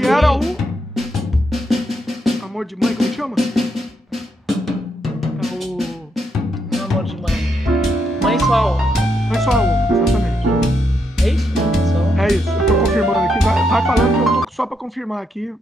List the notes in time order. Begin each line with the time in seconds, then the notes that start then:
0.03 hi-hat pedal, high tom
0.22 kick
0.40 snare
0.59 floor tom
0.96 snare
1.14 floor tom, hi-hat pedal
1.33 kick
1.52 snare
1.70 snare
1.89 snare
2.07 snare
2.26 snare, hi-hat pedal
2.82 snare
3.00 snare
3.37 snare, hi-hat pedal
3.56 snare
3.75 snare
4.12 snare
4.49 hi-hat pedal, high tom
4.67 high tom
5.05 mid tom
5.23 mid tom
5.42 snare
5.60 hi-hat pedal
5.79 snare
6.16 snare
6.35 floor tom
6.53 floor tom
6.72 snare, hi-hat pedal
6.90 floor tom
7.09 floor tom
7.27 D2, kick, snare, crash
7.65 C4 D4 E4 F4, kick
7.83 E2, hi-hat pedal, ride
8.21 E3 C4 D4 E4 B5, muted upright bass stroke, ride
8.40 C2 C6, ride
8.79 A#5
8.95 A1 G5, hi-hat pedal, ride
9.34 E5, ride
9.51 G1, ride
9.55 F5
9.89 F3 A#3 D4 G4, muted upright bass stroke
10.07 A#1, hi-hat pedal, ride
10.44 E3 A#3 D4 A4
10.62 C2, ride
11.00 muted upright bass stroke
11.18 D2, hi-hat pedal, ride
11.37 snare
11.55 E3 A3 D4 E4, snare, ride
11.73 F2, ride
12.29 E2, snare, hi-hat pedal, ride
12.47 E4
12.60 G4
12.67 E3 A3 D4 G4, muted upright bass stroke, kick, ride
12.74 C5
12.84 D2 D5, ride
13.02 F5
13.14 A5
13.30 G5
13.40 F2 A5, hi-hat pedal, ride
13.57 A#5
13.70 A5
13.85 F#5
13.96 E2 E3 A#3 D4 G4 G5, ride
14.14 A#5
14.26 C6